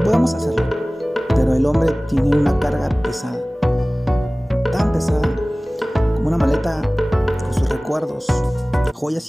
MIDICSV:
0, 0, Header, 1, 5, 480
1, 0, Start_track
1, 0, Key_signature, 3, "major"
1, 0, Tempo, 582524
1, 1069, Time_signature, 4, 2, 24, 8
1, 7349, End_track
2, 0, Start_track
2, 0, Title_t, "Marimba"
2, 0, Program_c, 0, 12
2, 346, Note_on_c, 0, 69, 77
2, 438, Note_off_c, 0, 69, 0
2, 587, Note_on_c, 0, 68, 78
2, 679, Note_off_c, 0, 68, 0
2, 826, Note_on_c, 0, 71, 75
2, 919, Note_off_c, 0, 71, 0
2, 1069, Note_on_c, 0, 69, 101
2, 1160, Note_off_c, 0, 69, 0
2, 1435, Note_on_c, 0, 73, 72
2, 1516, Note_off_c, 0, 73, 0
2, 1790, Note_on_c, 0, 71, 78
2, 1881, Note_off_c, 0, 71, 0
2, 1915, Note_on_c, 0, 69, 77
2, 1996, Note_off_c, 0, 69, 0
2, 2748, Note_on_c, 0, 71, 75
2, 2840, Note_off_c, 0, 71, 0
2, 2989, Note_on_c, 0, 71, 94
2, 3162, Note_off_c, 0, 71, 0
2, 3355, Note_on_c, 0, 74, 73
2, 3437, Note_off_c, 0, 74, 0
2, 3708, Note_on_c, 0, 73, 78
2, 3800, Note_off_c, 0, 73, 0
2, 3834, Note_on_c, 0, 71, 72
2, 3916, Note_off_c, 0, 71, 0
2, 4187, Note_on_c, 0, 69, 72
2, 4279, Note_off_c, 0, 69, 0
2, 4429, Note_on_c, 0, 68, 85
2, 4520, Note_off_c, 0, 68, 0
2, 4668, Note_on_c, 0, 71, 73
2, 4760, Note_off_c, 0, 71, 0
2, 4907, Note_on_c, 0, 69, 102
2, 4999, Note_off_c, 0, 69, 0
2, 5276, Note_on_c, 0, 73, 73
2, 5357, Note_off_c, 0, 73, 0
2, 5628, Note_on_c, 0, 71, 81
2, 5720, Note_off_c, 0, 71, 0
2, 5754, Note_on_c, 0, 69, 78
2, 5836, Note_off_c, 0, 69, 0
2, 6589, Note_on_c, 0, 71, 74
2, 6680, Note_off_c, 0, 71, 0
2, 6829, Note_on_c, 0, 71, 96
2, 7002, Note_off_c, 0, 71, 0
2, 7196, Note_on_c, 0, 74, 71
2, 7277, Note_off_c, 0, 74, 0
2, 7349, End_track
3, 0, Start_track
3, 0, Title_t, "Synth stab"
3, 0, Program_c, 1, 62
3, 106, Note_on_c, 1, 52, 94
3, 108, Note_on_c, 1, 56, 88
3, 109, Note_on_c, 1, 59, 90
3, 111, Note_on_c, 1, 64, 107
3, 995, Note_off_c, 1, 52, 0
3, 996, Note_off_c, 1, 56, 0
3, 996, Note_off_c, 1, 59, 0
3, 997, Note_off_c, 1, 64, 0
3, 1066, Note_on_c, 1, 52, 91
3, 1067, Note_on_c, 1, 57, 83
3, 1069, Note_on_c, 1, 61, 83
3, 1070, Note_on_c, 1, 64, 100
3, 1230, Note_off_c, 1, 52, 0
3, 1231, Note_off_c, 1, 57, 0
3, 1232, Note_off_c, 1, 61, 0
3, 1232, Note_off_c, 1, 64, 0
3, 1434, Note_on_c, 1, 52, 77
3, 1436, Note_on_c, 1, 57, 70
3, 1437, Note_on_c, 1, 61, 70
3, 1439, Note_on_c, 1, 64, 88
3, 1588, Note_off_c, 1, 52, 0
3, 1589, Note_off_c, 1, 57, 0
3, 1590, Note_off_c, 1, 61, 0
3, 1591, Note_off_c, 1, 64, 0
3, 2026, Note_on_c, 1, 54, 97
3, 2028, Note_on_c, 1, 57, 85
3, 2029, Note_on_c, 1, 61, 87
3, 2031, Note_on_c, 1, 66, 102
3, 2915, Note_off_c, 1, 54, 0
3, 2916, Note_off_c, 1, 57, 0
3, 2917, Note_off_c, 1, 61, 0
3, 2917, Note_off_c, 1, 66, 0
3, 2986, Note_on_c, 1, 54, 90
3, 2988, Note_on_c, 1, 59, 79
3, 2989, Note_on_c, 1, 62, 85
3, 2991, Note_on_c, 1, 66, 99
3, 3150, Note_off_c, 1, 54, 0
3, 3151, Note_off_c, 1, 59, 0
3, 3152, Note_off_c, 1, 62, 0
3, 3153, Note_off_c, 1, 66, 0
3, 3355, Note_on_c, 1, 54, 76
3, 3357, Note_on_c, 1, 59, 68
3, 3358, Note_on_c, 1, 62, 71
3, 3360, Note_on_c, 1, 66, 88
3, 3508, Note_off_c, 1, 54, 0
3, 3509, Note_off_c, 1, 59, 0
3, 3510, Note_off_c, 1, 62, 0
3, 3511, Note_off_c, 1, 66, 0
3, 3947, Note_on_c, 1, 56, 95
3, 3949, Note_on_c, 1, 59, 89
3, 3951, Note_on_c, 1, 64, 88
3, 3952, Note_on_c, 1, 68, 106
3, 4835, Note_off_c, 1, 56, 0
3, 4836, Note_off_c, 1, 59, 0
3, 4837, Note_off_c, 1, 64, 0
3, 4838, Note_off_c, 1, 68, 0
3, 4905, Note_on_c, 1, 57, 88
3, 4907, Note_on_c, 1, 61, 84
3, 4908, Note_on_c, 1, 64, 84
3, 4910, Note_on_c, 1, 69, 98
3, 5070, Note_off_c, 1, 57, 0
3, 5071, Note_off_c, 1, 61, 0
3, 5071, Note_off_c, 1, 64, 0
3, 5072, Note_off_c, 1, 69, 0
3, 5274, Note_on_c, 1, 57, 77
3, 5276, Note_on_c, 1, 61, 68
3, 5276, Note_on_c, 1, 64, 71
3, 5279, Note_on_c, 1, 69, 86
3, 5428, Note_off_c, 1, 57, 0
3, 5429, Note_off_c, 1, 61, 0
3, 5429, Note_off_c, 1, 64, 0
3, 5430, Note_off_c, 1, 69, 0
3, 5867, Note_on_c, 1, 57, 97
3, 5868, Note_on_c, 1, 61, 87
3, 5870, Note_on_c, 1, 66, 87
3, 5871, Note_on_c, 1, 69, 100
3, 6755, Note_off_c, 1, 57, 0
3, 6756, Note_off_c, 1, 61, 0
3, 6757, Note_off_c, 1, 66, 0
3, 6758, Note_off_c, 1, 69, 0
3, 6827, Note_on_c, 1, 59, 89
3, 6828, Note_on_c, 1, 62, 81
3, 6830, Note_on_c, 1, 66, 85
3, 6831, Note_on_c, 1, 71, 98
3, 6991, Note_off_c, 1, 59, 0
3, 6991, Note_off_c, 1, 62, 0
3, 6992, Note_off_c, 1, 66, 0
3, 6993, Note_off_c, 1, 71, 0
3, 7195, Note_on_c, 1, 59, 76
3, 7196, Note_on_c, 1, 62, 73
3, 7199, Note_on_c, 1, 66, 73
3, 7200, Note_on_c, 1, 71, 87
3, 7349, Note_off_c, 1, 59, 0
3, 7349, Note_off_c, 1, 62, 0
3, 7349, Note_off_c, 1, 66, 0
3, 7349, Note_off_c, 1, 71, 0
3, 7349, End_track
4, 0, Start_track
4, 0, Title_t, "Analog synth bass"
4, 0, Program_c, 2, 38
4, 109, Note_on_c, 2, 40, 104
4, 429, Note_off_c, 2, 40, 0
4, 476, Note_on_c, 2, 35, 96
4, 574, Note_off_c, 2, 35, 0
4, 1069, Note_on_c, 2, 33, 111
4, 1756, Note_off_c, 2, 33, 0
4, 1789, Note_on_c, 2, 32, 100
4, 1998, Note_off_c, 2, 32, 0
4, 2029, Note_on_c, 2, 30, 97
4, 2447, Note_off_c, 2, 30, 0
4, 2990, Note_on_c, 2, 35, 114
4, 3676, Note_off_c, 2, 35, 0
4, 3708, Note_on_c, 2, 35, 95
4, 3918, Note_off_c, 2, 35, 0
4, 3947, Note_on_c, 2, 40, 101
4, 4268, Note_off_c, 2, 40, 0
4, 4315, Note_on_c, 2, 35, 96
4, 4414, Note_off_c, 2, 35, 0
4, 4908, Note_on_c, 2, 33, 108
4, 5595, Note_off_c, 2, 33, 0
4, 5629, Note_on_c, 2, 32, 98
4, 5838, Note_off_c, 2, 32, 0
4, 5868, Note_on_c, 2, 30, 100
4, 6287, Note_off_c, 2, 30, 0
4, 6829, Note_on_c, 2, 35, 110
4, 7349, Note_off_c, 2, 35, 0
4, 7349, End_track
5, 0, Start_track
5, 0, Title_t, "Drums"
5, 475, Note_on_c, 9, 37, 96
5, 557, Note_off_c, 9, 37, 0
5, 589, Note_on_c, 9, 37, 88
5, 671, Note_off_c, 9, 37, 0
5, 956, Note_on_c, 9, 37, 98
5, 1038, Note_off_c, 9, 37, 0
5, 1069, Note_on_c, 9, 36, 113
5, 1152, Note_off_c, 9, 36, 0
5, 1436, Note_on_c, 9, 36, 87
5, 1519, Note_off_c, 9, 36, 0
5, 1549, Note_on_c, 9, 37, 88
5, 1632, Note_off_c, 9, 37, 0
5, 1915, Note_on_c, 9, 37, 95
5, 1997, Note_off_c, 9, 37, 0
5, 2028, Note_on_c, 9, 36, 86
5, 2111, Note_off_c, 9, 36, 0
5, 2156, Note_on_c, 9, 37, 97
5, 2239, Note_off_c, 9, 37, 0
5, 2396, Note_on_c, 9, 36, 95
5, 2478, Note_off_c, 9, 36, 0
5, 2509, Note_on_c, 9, 37, 92
5, 2592, Note_off_c, 9, 37, 0
5, 2989, Note_on_c, 9, 36, 115
5, 3072, Note_off_c, 9, 36, 0
5, 3356, Note_on_c, 9, 36, 87
5, 3438, Note_off_c, 9, 36, 0
5, 3834, Note_on_c, 9, 37, 92
5, 3916, Note_off_c, 9, 37, 0
5, 3947, Note_on_c, 9, 36, 89
5, 4030, Note_off_c, 9, 36, 0
5, 4187, Note_on_c, 9, 36, 97
5, 4270, Note_off_c, 9, 36, 0
5, 4313, Note_on_c, 9, 37, 97
5, 4315, Note_on_c, 9, 36, 98
5, 4396, Note_off_c, 9, 37, 0
5, 4397, Note_off_c, 9, 36, 0
5, 4794, Note_on_c, 9, 37, 97
5, 4877, Note_off_c, 9, 37, 0
5, 4908, Note_on_c, 9, 36, 116
5, 4991, Note_off_c, 9, 36, 0
5, 5275, Note_on_c, 9, 36, 90
5, 5358, Note_off_c, 9, 36, 0
5, 5388, Note_on_c, 9, 37, 84
5, 5470, Note_off_c, 9, 37, 0
5, 5754, Note_on_c, 9, 37, 89
5, 5837, Note_off_c, 9, 37, 0
5, 5868, Note_on_c, 9, 36, 90
5, 5950, Note_off_c, 9, 36, 0
5, 5997, Note_on_c, 9, 37, 100
5, 6079, Note_off_c, 9, 37, 0
5, 6235, Note_on_c, 9, 36, 102
5, 6318, Note_off_c, 9, 36, 0
5, 6350, Note_on_c, 9, 37, 92
5, 6432, Note_off_c, 9, 37, 0
5, 6828, Note_on_c, 9, 36, 114
5, 6828, Note_on_c, 9, 82, 75
5, 6911, Note_off_c, 9, 36, 0
5, 6911, Note_off_c, 9, 82, 0
5, 6953, Note_on_c, 9, 82, 50
5, 7036, Note_off_c, 9, 82, 0
5, 7068, Note_on_c, 9, 82, 51
5, 7150, Note_off_c, 9, 82, 0
5, 7195, Note_on_c, 9, 36, 92
5, 7197, Note_on_c, 9, 82, 68
5, 7278, Note_off_c, 9, 36, 0
5, 7279, Note_off_c, 9, 82, 0
5, 7308, Note_on_c, 9, 37, 86
5, 7308, Note_on_c, 9, 82, 76
5, 7349, Note_off_c, 9, 37, 0
5, 7349, Note_off_c, 9, 82, 0
5, 7349, End_track
0, 0, End_of_file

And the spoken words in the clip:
podamos hacerlo. Pero el hombre tiene una carga pesada, tan pesada como una maleta con sus recuerdos, joyas